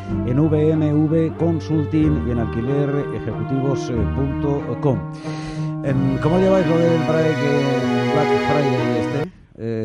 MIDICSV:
0, 0, Header, 1, 8, 480
1, 0, Start_track
1, 0, Tempo, 645161
1, 70, Time_signature, 3, 2, 24, 8
1, 6874, End_track
2, 0, Start_track
2, 0, Title_t, "Violin section"
2, 0, Program_c, 0, 48
2, 4387, Note_on_c, 0, 90, 36
2, 4393, Note_on_c, 0, 87, 35
2, 6519, Note_off_c, 0, 90, 0
2, 6874, Note_off_c, 0, 87, 0
2, 6874, End_track
3, 0, Start_track
3, 0, Title_t, "Violin section"
3, 0, Program_c, 1, 48
3, 556, Note_on_c, 1, 79, 30
3, 911, Note_off_c, 1, 79, 0
3, 1041, Note_on_c, 1, 79, 37
3, 1393, Note_off_c, 1, 79, 0
3, 2003, Note_on_c, 1, 79, 34
3, 2354, Note_off_c, 1, 79, 0
3, 2471, Note_on_c, 1, 79, 39
3, 2828, Note_off_c, 1, 79, 0
3, 3428, Note_on_c, 1, 79, 37
3, 3786, Note_off_c, 1, 79, 0
3, 3917, Note_on_c, 1, 79, 42
3, 4271, Note_off_c, 1, 79, 0
3, 4392, Note_on_c, 1, 78, 42
3, 6874, Note_off_c, 1, 78, 0
3, 6874, End_track
4, 0, Start_track
4, 0, Title_t, "Violin section"
4, 0, Program_c, 2, 48
4, 550, Note_on_c, 2, 70, 32
4, 550, Note_on_c, 2, 77, 30
4, 907, Note_off_c, 2, 70, 0
4, 907, Note_off_c, 2, 77, 0
4, 1029, Note_on_c, 2, 77, 34
4, 1031, Note_on_c, 2, 70, 30
4, 1387, Note_off_c, 2, 70, 0
4, 1387, Note_off_c, 2, 77, 0
4, 1994, Note_on_c, 2, 70, 33
4, 1994, Note_on_c, 2, 75, 35
4, 2349, Note_off_c, 2, 70, 0
4, 2349, Note_off_c, 2, 75, 0
4, 2471, Note_on_c, 2, 70, 35
4, 2471, Note_on_c, 2, 75, 34
4, 2827, Note_off_c, 2, 75, 0
4, 2828, Note_off_c, 2, 70, 0
4, 3427, Note_on_c, 2, 70, 38
4, 3432, Note_on_c, 2, 75, 40
4, 3786, Note_off_c, 2, 70, 0
4, 3788, Note_off_c, 2, 75, 0
4, 3901, Note_on_c, 2, 70, 37
4, 3903, Note_on_c, 2, 75, 38
4, 4262, Note_off_c, 2, 70, 0
4, 4263, Note_off_c, 2, 75, 0
4, 4378, Note_on_c, 2, 75, 44
4, 4381, Note_on_c, 2, 71, 49
4, 6874, Note_off_c, 2, 71, 0
4, 6874, Note_off_c, 2, 75, 0
4, 6874, End_track
5, 0, Start_track
5, 0, Title_t, "Viola section"
5, 0, Program_c, 3, 48
5, 73, Note_on_c, 3, 64, 43
5, 551, Note_on_c, 3, 62, 41
5, 552, Note_off_c, 3, 64, 0
5, 778, Note_off_c, 3, 62, 0
5, 786, Note_on_c, 3, 62, 41
5, 1023, Note_off_c, 3, 62, 0
5, 1029, Note_on_c, 3, 69, 53
5, 1506, Note_on_c, 3, 67, 47
5, 1509, Note_off_c, 3, 69, 0
5, 2467, Note_on_c, 3, 65, 51
5, 2468, Note_off_c, 3, 67, 0
5, 2944, Note_on_c, 3, 63, 54
5, 2948, Note_off_c, 3, 65, 0
5, 3417, Note_off_c, 3, 63, 0
5, 3433, Note_on_c, 3, 61, 45
5, 3672, Note_off_c, 3, 61, 0
5, 4388, Note_on_c, 3, 63, 71
5, 5319, Note_off_c, 3, 63, 0
5, 5355, Note_on_c, 3, 71, 71
5, 5832, Note_off_c, 3, 71, 0
5, 5832, Note_on_c, 3, 68, 91
5, 6537, Note_off_c, 3, 68, 0
5, 6548, Note_on_c, 3, 63, 63
5, 6789, Note_off_c, 3, 63, 0
5, 6793, Note_on_c, 3, 70, 77
5, 6874, Note_off_c, 3, 70, 0
5, 6874, End_track
6, 0, Start_track
6, 0, Title_t, "Harp"
6, 0, Program_c, 4, 46
6, 77, Note_on_c, 4, 43, 35
6, 306, Note_off_c, 4, 43, 0
6, 315, Note_on_c, 4, 43, 29
6, 551, Note_off_c, 4, 43, 0
6, 560, Note_on_c, 4, 43, 30
6, 786, Note_off_c, 4, 43, 0
6, 795, Note_on_c, 4, 43, 35
6, 1027, Note_off_c, 4, 43, 0
6, 1036, Note_on_c, 4, 43, 31
6, 1267, Note_off_c, 4, 43, 0
6, 1276, Note_on_c, 4, 43, 29
6, 1510, Note_on_c, 4, 51, 39
6, 1532, Note_off_c, 4, 43, 0
6, 1744, Note_off_c, 4, 51, 0
6, 1753, Note_on_c, 4, 51, 31
6, 1982, Note_off_c, 4, 51, 0
6, 1991, Note_on_c, 4, 51, 29
6, 2222, Note_off_c, 4, 51, 0
6, 2231, Note_on_c, 4, 51, 37
6, 2464, Note_off_c, 4, 51, 0
6, 2473, Note_on_c, 4, 51, 34
6, 2701, Note_off_c, 4, 51, 0
6, 2710, Note_on_c, 4, 51, 33
6, 2945, Note_off_c, 4, 51, 0
6, 2954, Note_on_c, 4, 51, 47
6, 3189, Note_off_c, 4, 51, 0
6, 3198, Note_on_c, 4, 51, 33
6, 3426, Note_off_c, 4, 51, 0
6, 3434, Note_on_c, 4, 51, 33
6, 3664, Note_off_c, 4, 51, 0
6, 3673, Note_on_c, 4, 51, 43
6, 3905, Note_off_c, 4, 51, 0
6, 3914, Note_on_c, 4, 51, 40
6, 4142, Note_off_c, 4, 51, 0
6, 4151, Note_on_c, 4, 51, 38
6, 4384, Note_on_c, 4, 47, 53
6, 4410, Note_off_c, 4, 51, 0
6, 4619, Note_off_c, 4, 47, 0
6, 4628, Note_on_c, 4, 47, 41
6, 4859, Note_off_c, 4, 47, 0
6, 4868, Note_on_c, 4, 47, 41
6, 5105, Note_off_c, 4, 47, 0
6, 5114, Note_on_c, 4, 47, 53
6, 5342, Note_off_c, 4, 47, 0
6, 5351, Note_on_c, 4, 47, 46
6, 5583, Note_off_c, 4, 47, 0
6, 5592, Note_on_c, 4, 47, 44
6, 5821, Note_off_c, 4, 47, 0
6, 5829, Note_on_c, 4, 47, 59
6, 6059, Note_off_c, 4, 47, 0
6, 6068, Note_on_c, 4, 47, 43
6, 6301, Note_off_c, 4, 47, 0
6, 6310, Note_on_c, 4, 47, 42
6, 6544, Note_off_c, 4, 47, 0
6, 6553, Note_on_c, 4, 47, 55
6, 6780, Note_off_c, 4, 47, 0
6, 6789, Note_on_c, 4, 47, 45
6, 6874, Note_off_c, 4, 47, 0
6, 6874, End_track
7, 0, Start_track
7, 0, Title_t, "Cello section"
7, 0, Program_c, 5, 48
7, 73, Note_on_c, 5, 43, 37
7, 451, Note_off_c, 5, 43, 0
7, 1513, Note_on_c, 5, 39, 45
7, 1891, Note_off_c, 5, 39, 0
7, 2947, Note_on_c, 5, 39, 45
7, 3328, Note_off_c, 5, 39, 0
7, 4387, Note_on_c, 5, 47, 48
7, 6874, Note_off_c, 5, 47, 0
7, 6874, End_track
8, 0, Start_track
8, 0, Title_t, "Double bass section"
8, 0, Program_c, 6, 48
8, 76, Note_on_c, 6, 31, 39
8, 453, Note_off_c, 6, 31, 0
8, 1513, Note_on_c, 6, 39, 41
8, 1891, Note_off_c, 6, 39, 0
8, 2943, Note_on_c, 6, 39, 45
8, 3326, Note_off_c, 6, 39, 0
8, 4391, Note_on_c, 6, 35, 45
8, 4841, Note_off_c, 6, 35, 0
8, 6874, End_track
0, 0, End_of_file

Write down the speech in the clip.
en VMV Consulting y en alquilerejecutivos.com. Em, ¿Cómo lleváis lo del Black, eh, Black Friday este?